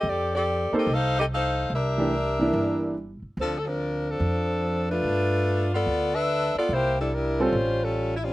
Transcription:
0.03 F2
0.07 C4 G4 A4 D5
0.35 C4 G4 A4 D5
0.72 A#3 D#4 A4 C5, muted upright bass stroke
0.77 C4 G4 A4 D#5
0.87 C2
0.92 D#4 A4 C5 F5
1.18 C4 G4 A4 D#5
1.33 D#4 A4 C5 F5
1.70 C2 D4 G4 A#4 E5
1.98 E3 A3 D4 G4
2.39 E3 A#3 D4 E4
2.53 G1
3.22 muted upright bass stroke
3.37 D2 F3 C4 D4 A4
3.58 A4
3.66 F3 C4 D4 A#4
4.08 F3 C4 D4 A4
4.20 F2
4.90 A3 D4 F4 B4
5.03 G2
5.73 B3 F4 A4 D5
5.86 D2
6.14 D4 A4 B4 E5
6.55 B3 F4 A4 D5, muted upright bass stroke
6.69 C2 A#3 E4 G4 C5
6.98 G3 D4 E4 A4
7.13 G3 D4 E4 A#4
7.40 G3 C4 C#4 F4 A4 C5
7.53 A1
7.82 G3 C#4 F4 A4
8.16 E4
8.23 G3 C4 C#4 F4

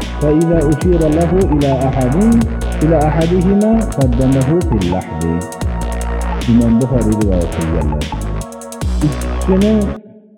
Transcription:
Already playing: G#3 G#4 B4 C#5 D#5 F#5 B5
0.01 A#1, snare, closed hi-hat
0.21 closed hi-hat
0.41 closed hi-hat
0.52 F#1
0.61 open hi-hat
0.72 closed hi-hat
0.81 kick, closed hi-hat
0.92 D#1
1.01 closed hi-hat
1.12 D#2, closed hi-hat
1.21 closed hi-hat
1.32 G#1
1.41 kick, closed hi-hat
1.52 D#2, low woodblock
1.61 snare, closed hi-hat
1.72 low woodblock
1.81 closed hi-hat
1.92 G#1
2.01 closed hi-hat
2.12 closed hi-hat
2.21 open hi-hat
2.32 A#1, closed hi-hat
2.41 A#1 A#3 A#4 C#5 E5, kick, closed hi-hat
2.61 A#1, closed hi-hat
2.72 closed hi-hat
2.81 closed hi-hat
3.01 closed hi-hat
3.12 low woodblock
3.21 B1, snare, closed hi-hat
3.33 A#5
3.41 closed hi-hat
3.61 closed hi-hat
3.72 G#1
3.81 open hi-hat
3.92 closed hi-hat
4.01 kick, closed hi-hat
4.12 E1
4.21 closed hi-hat
4.32 E2, closed hi-hat
4.41 closed hi-hat
4.61 kick, closed hi-hat
4.72 C#2, low woodblock
4.81 snare, closed hi-hat
4.92 low woodblock
5.01 closed hi-hat
5.21 closed hi-hat
5.41 open hi-hat
5.52 closed hi-hat
5.61 A#1, kick, closed hi-hat
5.81 A#1, closed hi-hat
5.92 closed hi-hat
6.01 closed hi-hat
6.21 closed hi-hat
6.32 low woodblock
6.41 B1, snare, closed hi-hat
6.61 closed hi-hat
6.81 closed hi-hat
6.92 G#1
7.01 open hi-hat
7.12 closed hi-hat
7.21 kick, closed hi-hat
7.32 E1
7.41 closed hi-hat
7.52 E2, closed hi-hat
7.61 closed hi-hat
7.72 A#1
7.81 kick, open hi-hat, low woodblock
7.92 low woodblock
8.01 snare, closed hi-hat
8.12 G#1, low woodblock
8.21 closed hi-hat
8.41 closed hi-hat
8.52 closed hi-hat
8.61 open hi-hat
8.72 closed hi-hat
8.81 B1 B3 F#4 A#4 D#5, kick, closed hi-hat, crash
9.01 B1, closed hi-hat
9.12 closed hi-hat
9.21 D#5, closed hi-hat
9.26 G#5
9.41 closed hi-hat
9.52 low woodblock
9.61 C#2, snare, closed hi-hat
9.81 closed hi-hat

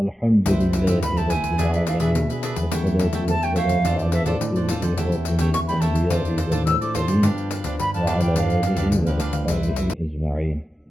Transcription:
0.46 C2 C3 B3 E4 G4 B4 C5 E5, pandeiro
0.60 pandeiro
0.73 E4 B4 C5 E5, pandeiro
0.87 G2 B3 E4 G4 B4 C5 E5, pandeiro
1.02 D2 G2 B5, pandeiro
1.17 B3 E4 G4 B4 C5 E5 A5, pandeiro
1.29 E4 B4 C5 E5 G#5, pandeiro
1.44 pandeiro
1.58 E2 E3 B3 D4 G#4 B4 E5, pandeiro
1.73 E5, pandeiro
1.86 D4 G#4 B4 E5 F5, pandeiro
1.99 B2 B3 D4 G#4 B4 E5, pandeiro
2.15 B2, pandeiro
2.29 B3 D4 G#4 B4 E5, pandeiro
2.43 D4 G#4 B4 E5, pandeiro
2.56 E2 G#4 B4 E5, pandeiro
2.71 E2 E3 A3 C#4 E4 G4 A4 C#5 G5, pandeiro
2.87 pandeiro
2.99 E4 A4 C#5 G5, pandeiro
3.13 E2 A3 C#4 E4 G4 A4 C#5 G5, pandeiro
3.28 E2 E3 A5, pandeiro
3.43 A3 C#4 G4 A4 C#5 G5, pandeiro
3.56 E4 A4 C#5 F5 G5, pandeiro
3.69 pandeiro
3.84 F2 F3 C4 D4 F4 A4 C5 D5, pandeiro
3.99 D5, pandeiro
4.12 F4 A4 C5 D5 E5, pandeiro
4.26 A2 C4 D4 F4 A4 C5 D5, pandeiro
4.41 A2 F3, pandeiro
4.56 C4 D4 A4 C5 D5, pandeiro
4.69 F4 A4 C5 D5, pandeiro
4.82 F2 A4 C5 D5, pandeiro
4.98 E2 E3 A3 C#4 E4 G4 A4 C#5 G5, pandeiro
5.12 pandeiro
5.25 E4 A4 C#5 G5, pandeiro
5.39 E2 A3 C#4 E4 G4 A4 C#5 G5, pandeiro
5.53 E2 E3 C#6, pandeiro
5.67 A3 C#4 G4 A4 C#5 G5 B5, pandeiro
5.80 E4 A4 C#5 G5 A5, pandeiro
5.95 pandeiro
6.10 F2 F3 C4 D4 F4 A4 C5 D5, pandeiro
6.25 pandeiro
6.38 F4 A4 C5 D5, pandeiro
6.52 A2 C4 D4 F4 A4 C5 D5, pandeiro
6.66 A2 F3 E6, pandeiro
6.81 C4 D4 A4 C5 D5 D6, pandeiro
6.94 F4 A4 C5 D5 C6, pandeiro
7.08 F#2 A4 C5 D5, pandeiro
7.23 G2 F3 B3 D4 G4 B4 F5, pandeiro
7.38 pandeiro
7.50 D4 G4 B4 F5, pandeiro
7.64 D2 F3 B3 D4 G4 B4 F5, pandeiro
7.79 G2 D3 B5, pandeiro
7.94 F3 B3 D4 G4 B4 F5 A5, pandeiro
8.07 D4 G4 B4 F5, pandeiro
8.21 G5, pandeiro
8.36 G2 F3 B3 D4 G4 B4 F5, pandeiro
8.50 pandeiro
8.63 D4 G4 B4 F5, pandeiro
8.77 D2 F3 B3 D4 G4 B4 F5, pandeiro
8.92 D2 D3, pandeiro
9.06 F3 B3 D4 G4 B4 F5, pandeiro
9.20 D4 G4 B4 F5, pandeiro
9.33 D2 G4 B4 F5, pandeiro
9.48 C2 C3 G3 B3 E4 B4 C5 E5, pandeiro
9.63 pandeiro
9.76 E4 B4 C5 E5, pandeiro
9.90 G2 G3 B3 E4 B4 C5, pandeiro

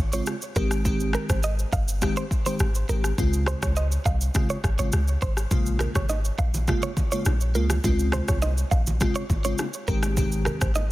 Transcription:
Already playing: G#1, downlifter
0.13 C#3 G#3 C4 F4 C#5, shaker
0.26 cross-stick, shaker
0.42 shaker
0.56 G#1 D#3 G#3 C4 G4 A#4, kick, shaker
0.71 cross-stick, shaker
0.85 D#3 G#3 C4 G4, kick, shaker
1.00 shaker
1.13 A#4, cross-stick, shaker
1.30 G#1 C5, kick, cross-stick, shaker
1.43 D#5, shaker
1.59 shaker
1.73 G1 F5, kick, shaker
1.88 shaker
2.02 D#3 G#3 C4 G4, kick, cross-stick, shaker
2.17 C5, shaker
2.31 kick, shaker
2.46 D#3 G#3 C4 G4 C5, shaker
2.59 G#1, cross-stick, shaker
2.75 shaker
2.89 G#1 D#3 G#3 C4 G4 A#4, shaker
3.04 cross-stick, shaker
3.18 C#2 C#3 G#3 C4 F4, kick, shaker
3.33 shaker
3.46 C5, cross-stick, shaker
3.63 C#2 C#5, kick, cross-stick, shaker
3.76 D#5, shaker
3.92 shaker
4.05 C2 F5, kick, shaker
4.21 shaker
4.34 A#1 C#3 G#3 C4 F4, kick, cross-stick, shaker
4.49 C#5, shaker
4.64 G#1, kick, cross-stick, shaker
4.79 G#1 C#3 G#3 C4 F4 C#5, shaker
4.92 C#2, cross-stick, shaker
5.08 shaker
5.22 G#1 C5, kick, shaker
5.37 cross-stick, shaker
5.51 A#1 C#3 G#3 A#3 F4, kick, low conga, shaker
5.66 shaker
5.79 A#4, cross-stick, low bongo, low conga, shaker
5.95 G#1 C#5, kick, cross-stick, shaker
6.09 D#5, high bongo, shaker
6.25 shaker
6.38 A#1 F5, kick, shaker
6.54 low bongo, shaker
6.68 C#3 G#3 A#3 F4, kick, cross-stick, low conga, shaker
6.82 C#5, shaker
6.97 kick, low bongo, shaker
7.12 C#3 G#3 A#3 F4 C#5, shaker
7.25 A#1, cross-stick, high bongo, shaker
7.41 shaker
7.55 C#2 C#3 G#3 A#3 F4 A#4, shaker
7.70 cross-stick, low bongo, shaker
7.84 C#2 C#3 G#3 C4 F4, kick, low conga, shaker
7.99 shaker
8.12 C5, cross-stick, low bongo, low conga, shaker
8.28 C2 C#5, kick, cross-stick, shaker
8.42 D#5, high bongo, shaker
8.58 shaker
8.71 A#1 F5, kick, shaker
8.87 low bongo, shaker
9.01 C#3 G#3 C4 F4, kick, cross-stick, low conga, shaker
9.15 C#5, shaker
9.30 G#1, kick, low bongo, shaker
9.45 C#3 G#3 C4 F4 C#5, shaker
9.58 cross-stick, high bongo, shaker
9.74 shaker
9.88 G#1 D#3 G#3 C4 G4 A#4, kick, shaker
10.03 cross-stick, low bongo, shaker
10.17 D#3 G#3 C4 G4, kick, riser, low conga, shaker
10.32 shaker
10.45 A#4, cross-stick, low bongo, low conga, shaker
10.61 G#1 C5, kick, cross-stick, shaker
10.75 D#5, high bongo, shaker

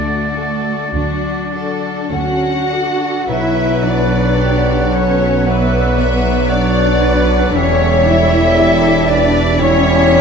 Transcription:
Already playing: D2 D3 A3 D4 F#4 A4 D5
0.35 F#4 A4
0.94 D2 D3 F#3 D4 F#4
1.53 D4 F#4 A4
2.11 D2 D3 C#4 D4 F#4 A4 F#5
2.71 D4 F#4 A4
3.28 B1 B2 F#3 E4 B4 E5 F#5
3.83 F#3 D4 D5
4.37 F#4 G4
4.92 C#4 A4 B4 C#5
5.45 F#3 B3 B4 D5 E5 F#5
5.97 F#3 D5 E5
6.48 F#3 D4 F#4 B4 C#5 D5 F#5
7.00 B4
7.54 E1 E2 G3 C#4 A4 C#5 E5
8.07 G3 E4 E5
8.57 E4 G4 A4
9.08 D4 G4 B4 D5
9.59 E2 G3 C#4 E4 C#5 E5
10.14 G3 B4

